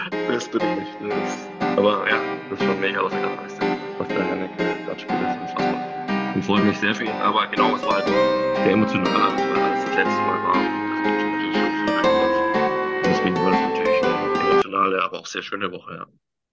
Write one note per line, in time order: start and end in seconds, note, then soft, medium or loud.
0.12 0.34 F3 soft
0.12 0.34 C4 soft
0.12 0.34 D#4 medium
0.12 0.34 G#4 medium
0.60 0.72 F3 medium
0.60 0.72 C4 medium
0.60 0.73 D#4 medium
0.60 0.73 G#4 medium
1.10 1.33 G2 soft
1.10 1.33 D3 soft
1.10 1.33 F3 soft
1.10 1.33 B3 soft
1.10 1.33 D4 soft
1.10 1.33 G4 medium
1.60 1.72 G2 medium
1.60 1.72 D3 medium
1.60 1.72 F3 medium
1.60 1.73 B3 medium
1.60 1.73 D4 medium
1.60 1.73 G4 medium
2.10 2.32 C3 soft
2.10 2.32 G3 medium
2.10 2.32 A#3 medium
2.10 2.33 D#4 medium
2.10 2.33 G4 medium
2.60 2.72 C3 medium
2.60 2.72 G3 medium
2.60 2.72 A#3 medium
2.60 2.72 D#4 medium
2.60 2.72 G4 medium
3.11 3.32 G2 soft
3.11 3.33 D3 soft
3.11 3.33 F3 soft
3.11 3.33 B3 soft
3.11 3.33 D4 medium
3.11 3.33 G4 medium
3.61 3.72 G2 medium
3.61 3.72 D3 medium
3.61 3.72 F3 medium
3.61 3.72 B3 medium
3.61 3.72 D4 medium
3.61 3.72 G4 medium
4.09 4.31 F3 medium
4.09 4.31 C4 medium
4.09 4.32 D#4 medium
4.09 4.32 G#4 medium
4.59 4.70 F3 medium
4.59 4.71 C4 medium
4.59 4.71 D#4 medium
4.59 4.71 G#4 medium
5.08 5.30 G2 soft
5.08 5.31 D3 medium
5.08 5.31 F3 soft
5.08 5.31 B3 medium
5.08 5.31 D4 medium
5.08 5.31 G4 medium
5.58 5.70 G2 medium
5.58 5.70 D3 medium
5.58 5.70 F3 medium
5.58 5.70 B3 medium
5.58 5.70 D4 medium
5.58 5.70 G4 medium
6.08 6.30 C3 medium
6.08 6.30 G3 medium
6.08 6.30 A#3 medium
6.08 6.30 D#4 medium
6.08 6.30 G4 medium
6.56 6.69 C3 medium
6.56 6.69 G3 medium
6.56 6.69 A#3 medium
6.56 6.69 D#4 medium
6.56 6.69 G4 medium
7.06 7.29 G2 soft
7.06 7.29 D3 medium
7.06 7.29 F3 medium
7.06 7.29 B3 medium
7.06 7.29 D4 medium
7.06 7.29 G4 medium
7.56 7.68 G2 medium
7.56 7.68 D3 medium
7.56 7.69 F3 medium
7.56 7.69 B3 medium
7.56 7.69 D4 medium
7.56 7.69 G4 medium
7.83 7.90 C#5 medium
7.90 8.06 D5 medium
8.05 8.85 C2 medium
8.05 8.28 C3 soft
8.05 8.28 G3 medium
8.05 8.28 A#3 medium
8.05 8.29 D#4 medium
8.05 8.58 D#4 medium
8.05 8.29 G4 medium
8.05 9.02 C5 medium
8.55 8.67 C3 medium
8.55 8.67 G3 medium
8.55 8.68 A#3 medium
8.55 10.04 C4 medium
8.55 8.68 D#4 medium
8.55 8.68 G4 medium
9.04 9.85 G1 medium
9.04 9.27 C3 soft
9.04 9.27 G3 soft
9.04 9.28 A#3 soft
9.04 9.28 D#4 medium
9.04 9.27 G4 medium
9.04 9.29 A#4 medium
9.30 9.37 F#4 medium
9.38 9.86 G4 medium
9.55 9.67 C3 medium
9.55 9.67 G3 medium
9.55 9.67 A#3 medium
9.55 9.67 D#4 medium
9.55 9.67 G4 medium
9.86 11.32 G#4 medium
10.04 10.84 G#1 medium
10.04 10.27 G#3 medium
10.04 10.27 C4 medium
10.04 10.56 F4 medium
10.04 10.27 F4 medium
10.04 10.27 G#4 medium
10.53 10.66 G#3 medium
10.53 10.66 C4 medium
10.53 12.05 D#4 medium
10.53 10.66 F4 medium
10.53 10.66 G#4 medium
11.03 11.83 D#2 medium
11.03 11.26 G#3 medium
11.03 11.26 C4 medium
11.03 11.26 F4 medium
11.03 11.27 G#4 medium
11.54 11.65 G#3 medium
11.54 11.66 C4 medium
11.54 11.66 F4 medium
11.54 11.66 G#4 medium
11.87 12.03 D5 medium
12.03 12.82 D2 medium
12.03 12.26 D3 medium
12.03 12.26 A3 medium
12.03 12.26 C4 medium
12.03 12.53 E4 medium
12.03 12.26 F#4 medium
12.03 12.26 A4 medium
12.03 12.81 C5 medium
12.54 12.65 D3 medium
12.54 12.65 A3 medium
12.54 12.65 C4 medium
12.54 13.78 F#4 medium
12.54 12.66 F#4 medium
12.54 12.66 A4 medium
13.02 13.82 A1 medium
13.02 13.25 D3 medium
13.02 13.25 A3 medium
13.02 13.25 C4 medium
13.02 13.25 F#4 medium
13.02 13.25 A4 medium
13.02 13.13 B4 medium
13.36 13.86 A4 medium
13.52 13.64 D3 medium
13.52 13.64 A3 medium
13.52 13.64 C4 medium
13.52 13.64 F#4 medium
13.52 13.64 A4 medium
13.85 14.02 C5 medium
14.01 14.62 G1 medium
14.01 14.24 D3 medium
14.01 14.24 F3 medium
14.01 14.25 B3 medium
14.01 14.25 D4 medium
14.01 14.62 G4 loud
14.01 14.25 G4 medium
14.01 14.11 B4 medium
14.35 14.62 G4 medium
14.51 14.62 D3 medium
14.51 14.62 F3 medium
14.51 14.62 B3 medium
14.51 14.62 D4 medium
14.51 14.62 G4 medium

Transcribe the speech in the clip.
Das bin ich nicht. Das, aber ja, das ist schon mega, was er gerade leistet. Was der Janik äh, gerade spielt, ist unfassbar und freut mich sehr für ihn. Aber genau, es war halt sehr emotional alles, weil alles das letzte Mal war und das geht natürlich schon viel durch den Kopf. Und deswegen war das natürlich eine emotionale, aber auch sehr schöne Woche, ja.